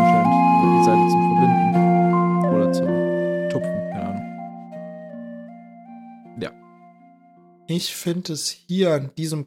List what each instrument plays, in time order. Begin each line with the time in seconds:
Already playing: steel tongue drum F3 F4 C6, recorder F5
0.25 steel tongue drum C4, recorder G#5
0.63 steel tongue drum F3 F4
1.36 steel tongue drum F3, recorder G5
1.73 steel tongue drum F3 F4, recorder F5
2.13 steel tongue drum C6
2.44 recorder D5
2.49 steel tongue drum C4, recorder C5
2.86 steel tongue drum F3 F4, recorder D5
3.61 steel tongue drum F3, recorder D#5
3.92 recorder G5
3.98 steel tongue drum A#3, recorder F5
4.38 steel tongue drum G5
4.72 steel tongue drum F3, recorder D#5
5.10 steel tongue drum A#3, recorder D5
5.48 recorder F5
5.86 steel tongue drum A#3, recorder G5
6.24 steel tongue drum F3 F4, recorder F5
6.62 steel tongue drum C6
7.00 steel tongue drum C4
7.37 steel tongue drum F3 F4
8.12 steel tongue drum F3